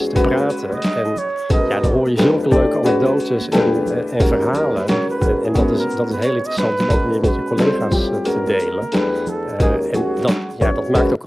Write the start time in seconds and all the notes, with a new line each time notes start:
Already playing: E2 G#3 C#4 F#4 G#4
0.05 shaker
0.15 F#2 G#3 C#4 F#4 B4, kick, closed hi-hat, high conga, shaker
0.38 high conga, shaker
0.49 B4, closed hi-hat, shaker
0.72 D#5, high conga, shaker
0.82 snare, closed hi-hat, shaker
1.05 shaker
1.16 C#5, low conga, shaker
1.38 shaker
1.49 B2 G#3 C#4 F#4 A4 D#5, kick, closed hi-hat, shaker
1.58 A#4
1.71 shaker
1.84 kick, closed hi-hat, high conga, low conga, shaker
2.06 high conga, shaker
2.17 F2 A3 D4 G4 B4, snare, closed hi-hat, shaker
2.40 shaker
2.50 A2 A3 D4 G4 D5, kick, low conga, shaker
2.73 shaker
2.84 E2 G#3 C#4 F#4 B4, closed hi-hat, high conga, shaker
3.06 high conga, shaker
3.18 closed hi-hat, shaker
3.20 shaker
3.41 high conga, shaker
3.52 E2 A3 D4 G4 A4, snare, closed hi-hat, shaker
3.60 B4
3.74 shaker
3.86 low conga, shaker
4.07 shaker
4.19 D#2 G#3 C#4 F#4 A#4, kick, closed hi-hat, shaker
4.41 shaker
4.53 D#2 A#4, closed hi-hat, high conga, low conga, shaker
4.77 B4, snare, high conga, shaker
4.87 G#3 C#4 F#4 A#4 C#5, snare, closed hi-hat, shaker
5.10 B4, shaker
5.20 E2 G#3 C#4 F#4 A#4, kick, low conga, shaker
5.44 G#4, shaker
5.54 F#2 G#3 B3 C#4 F#4, kick, closed hi-hat, high conga, shaker
5.77 A#4, high conga, shaker
5.89 shaker
6.11 B4, high conga, shaker
6.22 C#5, closed hi-hat, shaker
6.45 D#5, shaker
6.57 B4, snare, low conga, shaker
6.78 snare, shaker
6.89 B2 G#3 C#4 F#4 A#4, kick, closed hi-hat, shaker
7.13 shaker
7.22 G#3 C#4 F#4 B4, kick, closed hi-hat, low conga, shaker
7.27 B4
7.47 shaker
7.57 F2 G3 C4 F4 A4 C5, snare, closed hi-hat, shaker
7.80 shaker
7.91 A2 G3 C4 F4 G4, kick, low conga, shaker
7.95 G4
8.14 shaker
8.24 E2 G#3 C#4 F#4 A#4, closed hi-hat, high conga, shaker
8.29 A#4
8.46 high conga, shaker
8.59 closed hi-hat, shaker
8.82 high conga, shaker
8.92 E2 A3 D4 G4 B4, snare, closed hi-hat, shaker
9.15 shaker
9.26 A4, low conga, shaker
9.48 shaker
9.59 D#2 G#3 C#4 F#4 G#4 A#4, kick, closed hi-hat, shaker
9.82 shaker
9.94 D#2 G#3 C#4 F#4 G#4, closed hi-hat, low conga, shaker
10.17 snare, shaker
10.28 snare, closed hi-hat, shaker
10.50 shaker
10.60 E2 G#3 C#4 F#4 C#5, kick, low conga, shaker
10.84 shaker
10.94 F#2 G#3 C#4 F#4 B4, kick, closed hi-hat, high conga, shaker